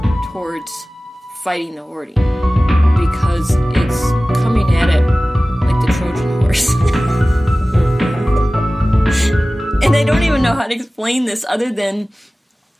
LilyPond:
<<
  \new Staff \with { instrumentName = "Synth bell" } { \time 4/4 \key b \mixolydian \tempo 4 = 113 b''2. r4 | \key b \dorian r8 cis'''8 d'''8 e'''8 d'''4. cis'''8 | d'''8 d'''8 fis'''8 e'''8 d'''8 b''4 r8 | r8 d'''8 e'''8 fis'''8 e'''4. d'''8 |
e'''8 e'''8 gis'''8 fis'''8 e'''8 cis'''4 r8 | }
  \new Staff \with { instrumentName = "Grand piano" } { \time 4/4 \key b \mixolydian r1 | \key b \dorian <b d' fis' b'>8 r16 <b d' fis' b'>16 r16 <b d' fis' b'>8. r8 <b d' fis' d''>8 r16 <b d' fis' b'>8 r16 | <b d' fis' d''>8 r16 <b d' fis' b'>16 r16 <b d' fis' b'>8. r8 <b d' fis' b'>8 r16 <b d' fis' b'>16 <b e' fis' gis'>8~ | <b e' fis' gis'>8 r16 <b e' fis' gis'>16 r16 <b e' fis' gis'>8. r8 <b e' fis' gis'>8 r16 <b e' fis' gis'>8 r16 |
<a cis' e' a'>8 r16 <a cis' e' a'>16 r16 <a cis' e' gis'>8. r8 <a cis' e' a'>8 r16 <a cis' e' a'>8 r16 | }
  \new Staff \with { instrumentName = "Analog synth bass" } { \clef bass \time 4/4 \key b \mixolydian r1 | \key b \dorian b,,8 b,,8 d,8 b,,8 r16 b,,16 b,8 b,,8 ais,,8 | b,,8 b,,8 d,8 b,,8 r16 b,,16 b,8 b,,8 b,,8~ | b,,8 b,,8 b,,8 cis,8 r16 b,,16 b,8 b,,8 gis,,8 |
a,,8 a,,8 cis,8 a,,8 r16 a,,16 a,8 a,,8 ais,,16 r16 | }
  \new DrumStaff \with { instrumentName = "Drums" } \drummode { \time 4/4 <bd sn>4 r4 r4 r4 | <cymc hh bd>8 hh16 bd16 <hc hh sn>8 <hh bd>8 <hh bd>8 <hh bd>16 hh16 <hc hh sn>8 hh16 hh16 | hh8 hh16 bd16 <hc hh sn>8 <hh bd>8 <hh bd>8 <hh bd>16 hh16 <hc hh sn>8 hh16 hh16 | <hh bd>8 hh16 bd16 <hc hh sn>8 <hh bd>8 <hh bd>8 <hh bd>16 hh16 <hc hh sn>8 hh16 hh16 |
hh8 hh16 bd16 <hc hh sn>8 <hh bd>8 hh8 hh16 hh16 <hc hh sn>8 hho16 hh16 | }
>>